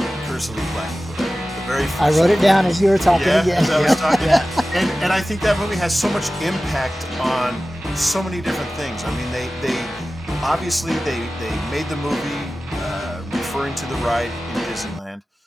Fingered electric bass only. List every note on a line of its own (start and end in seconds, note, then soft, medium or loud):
0.00 0.25 D2 medium
0.27 0.55 E1 medium
0.57 0.85 E1 medium
0.88 1.16 E1 medium
1.19 1.75 B1 medium
1.78 2.35 E1 medium
2.39 2.67 D2 loud
2.69 2.97 E1 medium
3.00 3.28 E1 medium
3.30 3.58 E1 medium
3.60 4.17 B1 medium
4.20 4.77 E1 medium
4.81 5.09 D2 medium
5.11 5.39 E1 medium
5.42 5.70 E1 medium
5.71 6.00 E1 medium
6.02 6.59 G1 medium
6.63 7.20 E1 medium
7.23 7.52 A1 medium
7.54 7.83 E1 medium
7.84 8.13 G1 medium
8.15 8.43 E1 medium
8.46 9.02 E1 medium
9.06 9.63 E1 medium
9.67 9.96 A1 loud
9.98 10.26 E1 medium
10.28 10.56 G1 medium
10.58 10.87 E1 medium
10.88 11.46 E1 medium
11.49 12.07 E1 medium
12.10 12.39 A1 medium
12.41 12.69 E1 medium
12.71 13.00 G1 medium
13.02 13.31 E1 medium
13.33 13.90 E1 medium
13.93 14.50 E1 medium
14.55 14.83 A1 loud
14.85 14.99 E1 medium